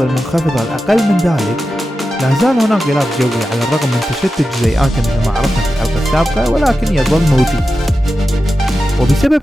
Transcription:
Already playing: ambient pad D2 D3 A3 F4 C5, analog polysynth D3 D4 A4 C5 F5, riser
0.07 grand piano D3 D4 F4 C5
0.18 snare, closed hi-hat
0.37 grand piano D3 D4 F4 C5, closed hi-hat
0.49 digital synth lead A5
0.58 analog polysynth D3 D4 A4 C5 F5, snare, closed hi-hat
0.68 grand piano D3 D4 F4 C5
0.79 closed hi-hat
0.89 analog polysynth D3 D4 A4 C5 G5, digital synth lead G5
0.99 digital synth lead F5, snare, closed hi-hat
1.09 grand piano D3 D4 F4 C5, analog polysynth D3 D4 A4 C5 F5
1.19 closed hi-hat
1.30 analog polysynth D3 D4 A4 C5 G5
1.38 ambient pad G2 A#3 A5, grand piano G3 D4 F4 A#4, analog polysynth G3 D4 A4 A#4 F5, snare, closed hi-hat
1.60 snare, closed hi-hat
1.69 grand piano G3 D4 F4 A#4
1.80 snare, closed hi-hat
1.99 grand piano G3 D4 F4 A#4, snare, closed hi-hat
2.11 digital synth lead G5
2.20 analog polysynth G3 D4 A4 A#4 F5, snare, closed hi-hat
2.30 grand piano G3 D4 F4 A#4, digital synth lead A#5
2.41 snare, closed hi-hat
2.51 analog polysynth G3 D4 A4 A#4 G5
2.61 snare, closed hi-hat
2.71 grand piano G3 D4 F4 A#4, analog polysynth G3 D4 A4 A#4 F5
2.81 digital synth lead C6, snare, closed hi-hat
2.92 analog polysynth G3 D4 A4 A#4 G5, digital synth lead C6
3.00 grand piano G3 D4 F4 A#4, analog polysynth G3 D4 A4 A#4 F5, snare, closed hi-hat
3.12 snare
3.22 snare, closed hi-hat
3.31 grand piano G3 D4 F4 A#4, snare
3.42 snare, closed hi-hat
3.53 snare
3.61 grand piano G3 D4 F4 A#4, digital synth lead A#5, snare, closed hi-hat
3.73 digital synth lead A#5, snare
3.83 analog polysynth G3 D4 A4 A#4 F5, snare, closed hi-hat
3.92 grand piano G3 D4 F4 A#4, snare
4.03 digital synth lead G5, snare, closed hi-hat
4.14 analog polysynth G3 D4 A4 A#4 G5, snare
4.22 grand piano G3 D4 F4 A#4, snare
4.34 snare
4.42 grand piano G3 D4 F4 A#4
4.54 snare
4.64 sub bass D#1, analog polysynth D#3 D#4 G4 D5 F5, synth arpeggio sound G4, kick, closed hi-hat, crash, impact
4.74 synth arpeggio sound A#4
4.84 synth arpeggio sound D#5, closed hi-hat
4.95 synth arpeggio sound G5
5.04 synth arpeggio sound D5, closed hi-hat
5.15 synth arpeggio sound D#5
5.24 synth arpeggio sound G4, closed hi-hat
5.35 synth arpeggio sound A#4, digital synth lead G5
5.45 analog polysynth D#3 D#4 G4 D5 F5, synth arpeggio sound D#5, snare, closed hi-hat
5.56 synth arpeggio sound G5, digital synth lead A#5
5.65 synth arpeggio sound D5, closed hi-hat
5.76 analog polysynth D#3 D#4 G4 D5 G5, synth arpeggio sound D#5
5.85 synth arpeggio sound G4, closed hi-hat
5.96 analog polysynth D#3 D#4 G4 D5 F5, synth arpeggio sound A#4
6.05 synth arpeggio sound D#5, digital synth lead C6, closed hi-hat
6.16 analog polysynth D#3 D#4 G4 D5 G5, synth arpeggio sound G5, digital synth lead C6
6.26 sub bass D1, analog polysynth D3 D4 A4 C5 F5, synth arpeggio sound C5, digital synth lead G5, closed hi-hat
6.37 synth arpeggio sound D5, digital synth lead G5
6.46 synth arpeggio sound F4, closed hi-hat
6.57 synth arpeggio sound A4
6.66 synth arpeggio sound D5, closed hi-hat
6.77 synth arpeggio sound F5
6.87 synth arpeggio sound C5, closed hi-hat
6.97 synth arpeggio sound D5, digital synth lead A5
7.07 analog polysynth D3 D4 A4 C5 F5, synth arpeggio sound F4, snare, closed hi-hat
7.18 synth arpeggio sound A4, snare
7.27 synth arpeggio sound D5, closed hi-hat
7.38 analog polysynth D3 D4 A4 C5 G5, synth arpeggio sound F5, digital synth lead G5
7.47 synth arpeggio sound C5, digital synth lead F5, closed hi-hat
7.58 analog polysynth D4 A4 C5 F5, synth arpeggio sound D5, kick
7.68 synth arpeggio sound F4, closed hi-hat
7.79 analog polysynth D3 D4 A4 C5 G5, synth arpeggio sound A4
7.88 sub bass G1, synth arpeggio sound D5, analog polysynth F5, kick, closed hi-hat
7.99 synth arpeggio sound F5
8.08 synth arpeggio sound A#4, closed hi-hat
8.19 synth arpeggio sound D5
8.28 synth arpeggio sound F4, closed hi-hat
8.39 synth arpeggio sound G4
8.49 synth arpeggio sound D5, closed hi-hat
8.60 synth arpeggio sound F5, digital synth lead G5
8.69 analog polysynth G3 D4 A4 A#4 F5, synth arpeggio sound A#4, snare, closed hi-hat
8.80 synth arpeggio sound D5, digital synth lead A#5
8.89 synth arpeggio sound F4, closed hi-hat
9.00 analog polysynth G3 D4 A4 A#4 G5, synth arpeggio sound G4
9.10 synth arpeggio sound D5, closed hi-hat
9.20 analog polysynth G3 D4 A4 A#4 F5, synth arpeggio sound F5

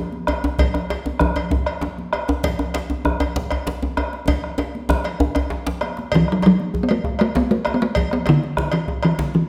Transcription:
0.12 djembe slap, high conga
0.27 bombo rim, cowbell, djembe tone
0.43 djembe slap, high conga, djembe tone
0.58 bombo low, cowbell, djembe tone, low conga, djembe bass
0.74 bombo rim, djembe tone
0.90 cowbell, djembe slap, djembe tone
1.06 djembe slap, djembe tone, high conga
1.19 bombo rim, high conga, djembe tone, low conga, djembe bass
1.36 cowbell, djembe tone
1.51 bombo rim, bombo low, djembe tone
1.66 bombo rim, cowbell
1.81 bombo rim, djembe slap, high conga, djembe tone, djembe bass, low conga
1.97 djembe slap, high conga
2.13 bombo rim, cowbell, djembe tone
2.28 djembe slap, high conga, djembe tone
2.43 bombo low, cowbell, djembe slap, low conga, djembe bass
2.59 bombo rim, djembe slap, djembe tone
2.74 cowbell, djembe slap, djembe tone
2.90 djembe slap, djembe tone, high conga
3.05 bombo rim, high conga, djembe tone, low conga, djembe bass
3.20 cowbell, djembe slap, djembe tone
3.36 bombo rim, bombo low, djembe slap, djembe tone
3.51 bombo rim, cowbell, djembe tone
3.67 bombo rim, djembe slap, high conga, djembe bass, low conga
3.82 djembe slap, high conga, djembe tone
3.97 bombo rim, cowbell, djembe tone
4.13 djembe slap, high conga
4.28 bombo low, cowbell, djembe slap, djembe tone, low conga, djembe bass
4.44 bombo rim, djembe slap
4.58 cowbell, djembe slap, djembe tone
4.74 djembe slap, high conga
4.89 bombo rim, djembe tone, high conga, djembe bass, low conga
5.04 cowbell, djembe slap, high conga
5.20 bombo rim, bombo low, djembe slap, djembe tone
5.35 bombo rim, cowbell, djembe slap, djembe tone
5.50 bombo rim, djembe slap, djembe bass, low conga
5.66 bombo rim, djembe slap, low conga
5.81 bombo rim, cowbell, djembe tone, high conga
5.97 bombo rim, djembe slap, high conga
6.12 talking drum E3, bombo low, cowbell, djembe bass, low conga
6.27 bombo rim, djembe slap
6.32 talking drum F#3
6.42 talking drum F#3, cowbell, djembe slap, djembe tone
6.58 djembe slap, high conga
6.74 high conga, djembe bass, low conga
6.83 talking drum B3
6.89 talking drum A3, cowbell
7.04 bombo rim, bombo low, djembe tone
7.19 talking drum A3, bombo rim, cowbell
7.35 talking drum B3, bombo rim, djembe slap, high conga, low conga, djembe bass
7.51 talking drum A3, djembe slap, high conga
7.65 bombo rim, cowbell, djembe tone
7.74 talking drum B3
7.82 talking drum A3, djembe slap, high conga
7.95 bombo low, cowbell, djembe bass, low conga
8.11 talking drum B3, bombo rim, djembe slap
8.26 talking drum D3, cowbell, djembe slap, djembe tone
8.42 djembe slap, high conga
8.57 talking drum D3, bombo rim, high conga, djembe bass, low conga
8.72 talking drum E3, cowbell, djembe slap
8.88 bombo rim, bombo low, djembe tone
9.03 talking drum E3, bombo rim, cowbell
9.19 talking drum D3, bombo rim, djembe slap, high conga, djembe bass, low conga
9.34 talking drum E3, djembe slap, high conga

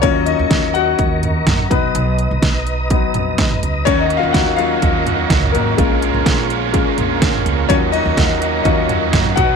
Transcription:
Already playing: tonewheel organ C#6
0.02 upright bass D#2, grand piano F#3 C#4 F4 C#5, tonewheel organ A#4 D#5 A#5, kick, closed hi-hat
0.26 grand piano D#4 D#5, closed hi-hat
0.39 upright bass D#2
0.50 upright bass D#2, kick, snare, closed hi-hat
0.74 grand piano F#4 F#5, closed hi-hat
0.99 upright bass D#2, kick, closed hi-hat
1.23 closed hi-hat, floor tom
1.47 upright bass F#2, kick, snare, closed hi-hat
1.59 floor tom
1.70 upright bass B1, grand piano F#3 B3 D#4 B4, tonewheel organ B4 D#5 D#6, kick, closed hi-hat
1.95 upright bass B1, closed hi-hat
2.18 closed hi-hat
2.31 upright bass B1
2.42 upright bass B1, kick, snare, closed hi-hat
2.67 closed hi-hat
2.90 grand piano F#3 B3 D#4, kick, closed hi-hat
3.14 upright bass A#1, closed hi-hat, floor tom
3.38 kick, snare, closed hi-hat
3.51 floor tom
3.63 upright bass C#2, closed hi-hat
3.85 upright bass D#2, overdriven electric guitar D#3 F#3 A#3 C#4 F#4, grand piano C#4 C#5, tonewheel organ A#4 C#6, kick, closed hi-hat
4.01 grand piano D#4 D#5
4.10 overdriven electric guitar A#3 C#4 F#4, closed hi-hat
4.17 grand piano F4 F5
4.23 upright bass D#2
4.33 upright bass D#2, overdriven electric guitar D#3 F#3 A#3 C#4 F#4, grand piano F#4 F#5, kick, snare, closed hi-hat
4.56 grand piano F#3 C#4 F4 F#4 F5, overdriven electric guitar A#3 C#4 F#4, closed hi-hat
4.82 upright bass D#2, overdriven electric guitar F#3 A#3 C#4 F#4, kick, closed hi-hat
5.06 overdriven electric guitar A#3 C#4 F#4, closed hi-hat, floor tom
5.30 upright bass C#2, overdriven electric guitar D#3 F#3 A#3 C#4 F#4, kick, snare, closed hi-hat
5.43 floor tom
5.52 upright bass G#1, grand piano A#3 A#4, closed hi-hat
5.77 upright bass A#1, overdriven electric guitar A#2 F3 G#3 C#4 F4 A#4, grand piano G#3 C#4 F4, tonewheel organ A#4 F5 G#5, kick, closed hi-hat
6.01 overdriven electric guitar G#3 C#4 F4 A#4, closed hi-hat
6.14 upright bass A#1
6.25 upright bass A#1, overdriven electric guitar A#2 F3 G#3 C#4 F4 A#4, kick, snare, closed hi-hat
6.49 overdriven electric guitar G#3 C#4 F4 A#4, closed hi-hat
6.73 overdriven electric guitar G#3 C#4 F4 A#4, grand piano G#3 C#4 F4, kick, closed hi-hat
6.98 upright bass A#1, overdriven electric guitar G#3 C#4 F4 A#4, closed hi-hat, floor tom
7.21 overdriven electric guitar A#2 F3 G#3 C#4 F4 A#4, kick, snare, closed hi-hat
7.34 floor tom
7.46 upright bass C#2, closed hi-hat
7.69 upright bass D#2, overdriven electric guitar D#3 F#3 A#3 C#4 F#4, grand piano F#3 C#4 F4 C#5, tonewheel organ D#5 A#5 C#6, kick, closed hi-hat
7.92 overdriven electric guitar A#3 C#4 F#4, grand piano D#4 D#5, closed hi-hat
8.06 upright bass D#2
8.17 upright bass D#2, overdriven electric guitar D#3 F#3 A#3 C#4 F#4, kick, snare, closed hi-hat
8.41 overdriven electric guitar A#3 C#4 F#4, closed hi-hat
8.63 upright bass D#2, overdriven electric guitar F#3 A#3 C#4 F#4, grand piano F#3 C#4 D#4 F4 D#5, kick, closed hi-hat
8.89 overdriven electric guitar A#3 C#4 F#4, closed hi-hat, floor tom
9.13 upright bass F#2, overdriven electric guitar D#3 F#3 A#3 C#4 F#4, kick, snare, closed hi-hat
9.25 floor tom
9.36 upright bass B1, overdriven electric guitar B2 F#3 B3 D#4 F#4, grand piano F#4 F#5, tonewheel organ B4 D#5 D#6, kick, closed hi-hat

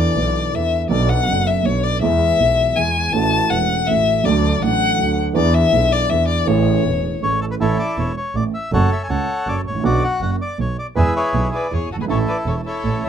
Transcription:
Already playing: double bass E2, upright piano E2 E3 B3 D4 A4, violin D5
0.15 upright piano B1 B2 E3 B3 D4, double bass B1
0.52 upright piano E2 E3 B3 D4, double bass E2, violin E5
0.56 upright piano A4
0.89 upright piano B1 B2 F#3 B3 D4 A4, double bass B1, violin D5
1.09 violin F#5
1.26 upright piano F#1 F#2 F#3 B3 D4, double bass F#1
1.30 upright piano A4
1.47 violin E5
1.63 upright piano B1 B2 F#3 B3 D4 A4, double bass B1, violin C#5
1.83 violin D5
2.00 double bass E2, upright piano E2 E3 G#3 B3 G#4, violin E5
2.38 upright piano B1 B2 E3 G#3 B3, double bass B1
2.42 upright piano G#4
2.75 double bass E2, upright piano E2 E3 G#3 B3, violin G#5
2.79 upright piano G#4
3.12 upright piano A1 A2 E3 A3 C#4, double bass A1, violin A5
3.16 upright piano F#4
3.49 upright piano E1 E2 E3 A3 C#4, double bass E1, violin F#5
3.87 upright piano A1 A2 E3 A3 C#4, double bass A1, violin E5
3.91 upright piano F#4
4.24 double bass D2, upright piano D2 D3 F#3 A3 D4, violin D5
4.28 upright piano A4
4.61 double bass A1, upright piano A1 A2 F#3 A3 D4, violin F#5
4.65 upright piano A4
4.97 upright piano D2 D3 F#3 A3 D4 A4, double bass D2
5.33 upright piano E2 E3 B3 D4 G#4, double bass E2, violin D5
5.55 violin E5
5.71 upright piano B1 B2 E3 B3 D4, double bass B1
5.75 upright piano G#4
5.92 violin D5
6.09 upright piano E2 E3 B3 D4 G#4, double bass E2, violin E5
6.28 violin D5
6.45 upright piano A1 A2 E3 A3 C#4, double bass A1, violin C#5
6.49 upright piano G#4
6.83 upright piano E1 E2 E3 A3 C#4, double bass E1
7.21 upright piano A1 A2 E3 A3 C#4 G#4, double bass A1, bandoneon C#5
7.41 bandoneon A4
7.51 bandoneon B4
7.60 upright piano A1 A2 E3 A3 C#4 A4, double bass A1, bandoneon E4 A4 C#5
7.79 bandoneon D5
7.97 upright piano E1 E2, double bass E1, bandoneon C#5
8.17 bandoneon C#5
8.35 double bass A1, upright piano A1 A2, bandoneon D5
8.54 bandoneon E5
8.72 double bass F#1, upright piano F#2 F#3 A3 C#4 A4, bandoneon A4 C#5 F#5
8.92 bandoneon E5
9.03 bandoneon G#5
9.09 double bass C#2, upright piano C#2 C#3, bandoneon A4 C#5 F#5
9.47 double bass F#1, upright piano F#2 F#3, bandoneon D5
9.65 double bass A1, bandoneon C#5
9.70 upright piano G#1
9.74 upright piano A1
9.79 upright piano A#1
9.83 upright piano B1 B2 D3 B3 C#4 F#4, double bass B1, bandoneon F#4 D5
10.04 bandoneon F#5
10.21 double bass F#1, upright piano F#1 F#2, bandoneon F#5
10.42 bandoneon D5
10.58 upright piano B1 B2, double bass B1, bandoneon C#5
10.79 bandoneon D5
10.95 upright piano E2 E3 G#3 B3 G#4, double bass E2, bandoneon G#4 B4 E5
11.15 bandoneon E4 G#4 C#5
11.34 double bass B1, upright piano B1 B2
11.53 violin B4, bandoneon D5
11.71 upright piano E2 E3, double bass E2, violin G#4, bandoneon C#5
11.90 double bass G1, violin F#4, bandoneon A4
11.95 upright piano F#1 G1
12.01 upright piano G#1, violin G#4, bandoneon B4
12.07 upright piano A1 A2 E3 A3 C#4 A4, double bass A1, bandoneon E4 A4 C#5, violin A4
12.28 violin B4, bandoneon D5
12.45 upright piano E1 E2, double bass E1, violin A4, bandoneon C#5
12.65 bandoneon E4 A4 C#5, violin A4
12.84 upright piano A1 A2, double bass A1
13.04 double bass C2, violin C#5, bandoneon E5

